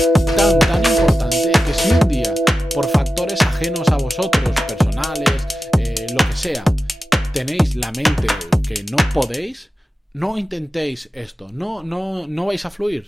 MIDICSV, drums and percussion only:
0, 0, Header, 1, 2, 480
1, 0, Start_track
1, 0, Tempo, 465116
1, 158, Time_signature, 4, 2, 24, 8
1, 11237, End_track
2, 0, Start_track
2, 0, Title_t, "Drums"
2, 40, Note_on_c, 9, 42, 51
2, 143, Note_off_c, 9, 42, 0
2, 158, Note_on_c, 9, 36, 116
2, 158, Note_on_c, 9, 42, 47
2, 164, Note_off_c, 9, 42, 0
2, 164, Note_on_c, 9, 42, 89
2, 261, Note_off_c, 9, 36, 0
2, 267, Note_off_c, 9, 42, 0
2, 279, Note_on_c, 9, 38, 46
2, 280, Note_on_c, 9, 42, 23
2, 382, Note_off_c, 9, 38, 0
2, 383, Note_off_c, 9, 42, 0
2, 398, Note_on_c, 9, 46, 107
2, 401, Note_on_c, 9, 42, 61
2, 501, Note_off_c, 9, 46, 0
2, 504, Note_off_c, 9, 42, 0
2, 520, Note_on_c, 9, 42, 46
2, 624, Note_off_c, 9, 42, 0
2, 634, Note_on_c, 9, 38, 110
2, 637, Note_on_c, 9, 39, 108
2, 638, Note_on_c, 9, 36, 117
2, 638, Note_on_c, 9, 42, 47
2, 641, Note_off_c, 9, 42, 0
2, 641, Note_on_c, 9, 42, 75
2, 738, Note_off_c, 9, 38, 0
2, 740, Note_off_c, 9, 39, 0
2, 741, Note_off_c, 9, 36, 0
2, 744, Note_off_c, 9, 42, 0
2, 760, Note_on_c, 9, 36, 61
2, 760, Note_on_c, 9, 42, 24
2, 763, Note_on_c, 9, 38, 40
2, 863, Note_off_c, 9, 36, 0
2, 863, Note_off_c, 9, 42, 0
2, 866, Note_off_c, 9, 38, 0
2, 877, Note_on_c, 9, 39, 57
2, 878, Note_on_c, 9, 46, 91
2, 879, Note_on_c, 9, 42, 64
2, 880, Note_on_c, 9, 38, 36
2, 981, Note_off_c, 9, 39, 0
2, 981, Note_off_c, 9, 46, 0
2, 982, Note_off_c, 9, 42, 0
2, 984, Note_off_c, 9, 38, 0
2, 999, Note_on_c, 9, 38, 48
2, 1000, Note_on_c, 9, 42, 46
2, 1103, Note_off_c, 9, 38, 0
2, 1103, Note_off_c, 9, 42, 0
2, 1118, Note_on_c, 9, 36, 112
2, 1118, Note_on_c, 9, 42, 46
2, 1122, Note_off_c, 9, 42, 0
2, 1122, Note_on_c, 9, 42, 84
2, 1221, Note_off_c, 9, 36, 0
2, 1225, Note_off_c, 9, 42, 0
2, 1240, Note_on_c, 9, 42, 23
2, 1344, Note_off_c, 9, 42, 0
2, 1355, Note_on_c, 9, 42, 67
2, 1358, Note_on_c, 9, 46, 98
2, 1458, Note_off_c, 9, 42, 0
2, 1461, Note_off_c, 9, 46, 0
2, 1480, Note_on_c, 9, 42, 45
2, 1584, Note_off_c, 9, 42, 0
2, 1595, Note_on_c, 9, 38, 118
2, 1597, Note_on_c, 9, 39, 106
2, 1598, Note_on_c, 9, 36, 114
2, 1598, Note_on_c, 9, 42, 46
2, 1604, Note_off_c, 9, 42, 0
2, 1604, Note_on_c, 9, 42, 80
2, 1698, Note_off_c, 9, 38, 0
2, 1701, Note_off_c, 9, 36, 0
2, 1701, Note_off_c, 9, 39, 0
2, 1707, Note_off_c, 9, 42, 0
2, 1715, Note_on_c, 9, 38, 48
2, 1720, Note_on_c, 9, 42, 23
2, 1818, Note_off_c, 9, 38, 0
2, 1823, Note_off_c, 9, 42, 0
2, 1836, Note_on_c, 9, 42, 60
2, 1838, Note_on_c, 9, 46, 88
2, 1840, Note_on_c, 9, 38, 51
2, 1939, Note_off_c, 9, 42, 0
2, 1941, Note_off_c, 9, 46, 0
2, 1943, Note_off_c, 9, 38, 0
2, 1960, Note_on_c, 9, 38, 52
2, 1960, Note_on_c, 9, 42, 47
2, 2063, Note_off_c, 9, 38, 0
2, 2063, Note_off_c, 9, 42, 0
2, 2078, Note_on_c, 9, 36, 110
2, 2078, Note_on_c, 9, 42, 45
2, 2181, Note_off_c, 9, 36, 0
2, 2181, Note_off_c, 9, 42, 0
2, 2200, Note_on_c, 9, 42, 23
2, 2303, Note_off_c, 9, 42, 0
2, 2318, Note_on_c, 9, 42, 82
2, 2421, Note_off_c, 9, 42, 0
2, 2440, Note_on_c, 9, 42, 46
2, 2543, Note_off_c, 9, 42, 0
2, 2557, Note_on_c, 9, 39, 104
2, 2558, Note_on_c, 9, 36, 109
2, 2558, Note_on_c, 9, 42, 46
2, 2660, Note_off_c, 9, 39, 0
2, 2661, Note_off_c, 9, 36, 0
2, 2661, Note_off_c, 9, 42, 0
2, 2680, Note_on_c, 9, 42, 24
2, 2783, Note_off_c, 9, 42, 0
2, 2798, Note_on_c, 9, 42, 83
2, 2901, Note_off_c, 9, 42, 0
2, 2920, Note_on_c, 9, 42, 47
2, 3023, Note_off_c, 9, 42, 0
2, 3038, Note_on_c, 9, 36, 106
2, 3038, Note_on_c, 9, 42, 47
2, 3141, Note_off_c, 9, 36, 0
2, 3141, Note_off_c, 9, 42, 0
2, 3160, Note_on_c, 9, 42, 24
2, 3263, Note_off_c, 9, 42, 0
2, 3277, Note_on_c, 9, 42, 79
2, 3381, Note_off_c, 9, 42, 0
2, 3400, Note_on_c, 9, 42, 46
2, 3503, Note_off_c, 9, 42, 0
2, 3517, Note_on_c, 9, 39, 104
2, 3517, Note_on_c, 9, 42, 46
2, 3518, Note_on_c, 9, 36, 108
2, 3620, Note_off_c, 9, 39, 0
2, 3621, Note_off_c, 9, 36, 0
2, 3621, Note_off_c, 9, 42, 0
2, 3640, Note_on_c, 9, 42, 22
2, 3743, Note_off_c, 9, 42, 0
2, 3758, Note_on_c, 9, 42, 83
2, 3861, Note_off_c, 9, 42, 0
2, 3880, Note_on_c, 9, 42, 47
2, 3983, Note_off_c, 9, 42, 0
2, 3998, Note_on_c, 9, 36, 104
2, 3998, Note_on_c, 9, 42, 47
2, 4101, Note_off_c, 9, 36, 0
2, 4101, Note_off_c, 9, 42, 0
2, 4120, Note_on_c, 9, 42, 24
2, 4223, Note_off_c, 9, 42, 0
2, 4238, Note_on_c, 9, 42, 85
2, 4341, Note_off_c, 9, 42, 0
2, 4360, Note_on_c, 9, 42, 46
2, 4463, Note_off_c, 9, 42, 0
2, 4477, Note_on_c, 9, 39, 101
2, 4478, Note_on_c, 9, 36, 105
2, 4478, Note_on_c, 9, 42, 47
2, 4580, Note_off_c, 9, 39, 0
2, 4581, Note_off_c, 9, 36, 0
2, 4581, Note_off_c, 9, 42, 0
2, 4600, Note_on_c, 9, 36, 55
2, 4600, Note_on_c, 9, 42, 25
2, 4703, Note_off_c, 9, 36, 0
2, 4703, Note_off_c, 9, 42, 0
2, 4717, Note_on_c, 9, 39, 54
2, 4718, Note_on_c, 9, 42, 88
2, 4820, Note_off_c, 9, 39, 0
2, 4821, Note_off_c, 9, 42, 0
2, 4840, Note_on_c, 9, 42, 49
2, 4943, Note_off_c, 9, 42, 0
2, 4958, Note_on_c, 9, 36, 105
2, 4958, Note_on_c, 9, 42, 49
2, 5061, Note_off_c, 9, 36, 0
2, 5061, Note_off_c, 9, 42, 0
2, 5080, Note_on_c, 9, 42, 24
2, 5183, Note_off_c, 9, 42, 0
2, 5198, Note_on_c, 9, 42, 82
2, 5301, Note_off_c, 9, 42, 0
2, 5320, Note_on_c, 9, 42, 47
2, 5423, Note_off_c, 9, 42, 0
2, 5437, Note_on_c, 9, 39, 99
2, 5438, Note_on_c, 9, 36, 104
2, 5438, Note_on_c, 9, 42, 46
2, 5540, Note_off_c, 9, 39, 0
2, 5541, Note_off_c, 9, 36, 0
2, 5541, Note_off_c, 9, 42, 0
2, 5560, Note_on_c, 9, 42, 23
2, 5663, Note_off_c, 9, 42, 0
2, 5678, Note_on_c, 9, 42, 83
2, 5781, Note_off_c, 9, 42, 0
2, 5800, Note_on_c, 9, 42, 49
2, 5903, Note_off_c, 9, 42, 0
2, 5917, Note_on_c, 9, 42, 49
2, 5918, Note_on_c, 9, 36, 101
2, 6020, Note_off_c, 9, 42, 0
2, 6021, Note_off_c, 9, 36, 0
2, 6039, Note_on_c, 9, 42, 23
2, 6142, Note_off_c, 9, 42, 0
2, 6157, Note_on_c, 9, 42, 85
2, 6261, Note_off_c, 9, 42, 0
2, 6279, Note_on_c, 9, 42, 48
2, 6382, Note_off_c, 9, 42, 0
2, 6397, Note_on_c, 9, 39, 105
2, 6398, Note_on_c, 9, 36, 103
2, 6398, Note_on_c, 9, 42, 49
2, 6500, Note_off_c, 9, 39, 0
2, 6501, Note_off_c, 9, 36, 0
2, 6501, Note_off_c, 9, 42, 0
2, 6520, Note_on_c, 9, 42, 25
2, 6623, Note_off_c, 9, 42, 0
2, 6638, Note_on_c, 9, 42, 88
2, 6741, Note_off_c, 9, 42, 0
2, 6760, Note_on_c, 9, 42, 47
2, 6863, Note_off_c, 9, 42, 0
2, 6878, Note_on_c, 9, 36, 100
2, 6878, Note_on_c, 9, 42, 48
2, 6981, Note_off_c, 9, 36, 0
2, 6981, Note_off_c, 9, 42, 0
2, 7000, Note_on_c, 9, 42, 25
2, 7103, Note_off_c, 9, 42, 0
2, 7117, Note_on_c, 9, 42, 85
2, 7220, Note_off_c, 9, 42, 0
2, 7240, Note_on_c, 9, 42, 48
2, 7343, Note_off_c, 9, 42, 0
2, 7357, Note_on_c, 9, 39, 105
2, 7357, Note_on_c, 9, 42, 49
2, 7358, Note_on_c, 9, 36, 99
2, 7460, Note_off_c, 9, 39, 0
2, 7461, Note_off_c, 9, 36, 0
2, 7461, Note_off_c, 9, 42, 0
2, 7480, Note_on_c, 9, 42, 24
2, 7583, Note_off_c, 9, 42, 0
2, 7597, Note_on_c, 9, 42, 84
2, 7701, Note_off_c, 9, 42, 0
2, 7720, Note_on_c, 9, 42, 50
2, 7823, Note_off_c, 9, 42, 0
2, 7837, Note_on_c, 9, 42, 49
2, 7838, Note_on_c, 9, 36, 101
2, 7941, Note_off_c, 9, 36, 0
2, 7941, Note_off_c, 9, 42, 0
2, 7960, Note_on_c, 9, 42, 25
2, 8063, Note_off_c, 9, 42, 0
2, 8077, Note_on_c, 9, 42, 86
2, 8181, Note_off_c, 9, 42, 0
2, 8200, Note_on_c, 9, 42, 48
2, 8303, Note_off_c, 9, 42, 0
2, 8317, Note_on_c, 9, 39, 102
2, 8318, Note_on_c, 9, 36, 100
2, 8318, Note_on_c, 9, 42, 48
2, 8420, Note_off_c, 9, 39, 0
2, 8421, Note_off_c, 9, 36, 0
2, 8421, Note_off_c, 9, 42, 0
2, 8440, Note_on_c, 9, 36, 52
2, 8440, Note_on_c, 9, 42, 24
2, 8543, Note_off_c, 9, 36, 0
2, 8543, Note_off_c, 9, 42, 0
2, 8557, Note_on_c, 9, 39, 57
2, 8558, Note_on_c, 9, 42, 90
2, 8660, Note_off_c, 9, 39, 0
2, 8661, Note_off_c, 9, 42, 0
2, 8680, Note_on_c, 9, 42, 50
2, 8783, Note_off_c, 9, 42, 0
2, 8798, Note_on_c, 9, 36, 99
2, 8798, Note_on_c, 9, 42, 50
2, 8901, Note_off_c, 9, 36, 0
2, 8902, Note_off_c, 9, 42, 0
2, 8921, Note_on_c, 9, 42, 26
2, 9024, Note_off_c, 9, 42, 0
2, 9038, Note_on_c, 9, 42, 88
2, 9141, Note_off_c, 9, 42, 0
2, 9160, Note_on_c, 9, 42, 47
2, 9263, Note_off_c, 9, 42, 0
2, 9277, Note_on_c, 9, 39, 111
2, 9278, Note_on_c, 9, 36, 102
2, 9278, Note_on_c, 9, 42, 50
2, 9380, Note_off_c, 9, 39, 0
2, 9381, Note_off_c, 9, 36, 0
2, 9381, Note_off_c, 9, 42, 0
2, 9400, Note_on_c, 9, 42, 24
2, 9503, Note_off_c, 9, 42, 0
2, 9518, Note_on_c, 9, 42, 84
2, 9621, Note_off_c, 9, 42, 0
2, 9640, Note_on_c, 9, 42, 50
2, 9743, Note_off_c, 9, 42, 0
2, 11237, End_track
0, 0, End_of_file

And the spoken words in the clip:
tan, tan importante que si un día, por factores ajenos a vosotros, personales, eh, lo que sea, tenéis la mente que no podéis, no intentéis esto, no, no, no vais a fluir.